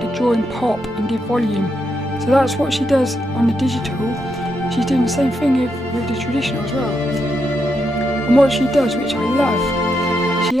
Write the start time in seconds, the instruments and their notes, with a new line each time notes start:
Already playing: cello section F2, harp F2 C3 C4 F4 C5 F5, viola section A3 F4, violin section A4, violin D5
0.08 harp A4
0.32 harp C4
0.55 harp C3, violin C5
0.79 harp C4
1.00 harp G2, cello section G2, viola section D4, violin G5
1.25 harp D3
1.47 harp A3
1.71 harp D4
1.93 harp A4
2.15 harp D4
2.38 harp D5
2.60 harp A4
2.83 harp D4
3.05 harp A3
3.28 harp D3
3.51 harp A3
3.73 cello section F2, harp F2, viola section A3 F4, violin section A4, violin G5
3.96 harp C3
4.18 harp A3
4.42 harp F4
4.64 harp A4
4.86 harp F4
5.09 harp C5, violin F5
5.31 harp A4
5.54 harp F4
5.77 harp A3
5.99 harp C3
6.21 harp A3
6.43 cello section D2, harp D3, violin section D5, violin E5
6.65 harp D4
6.88 harp A3
7.10 harp F4
7.33 harp A4
7.55 harp F4
7.78 violin F5, harp F5
8.02 harp A4
8.25 harp F4
8.48 harp A3
8.71 harp D4
8.94 harp A3
9.16 cello section F2, harp F3, viola section A3 F4, violin section A4 C5, violin C6
9.39 harp A3
9.62 harp F4
9.85 harp A4
10.07 harp F4
10.30 harp F5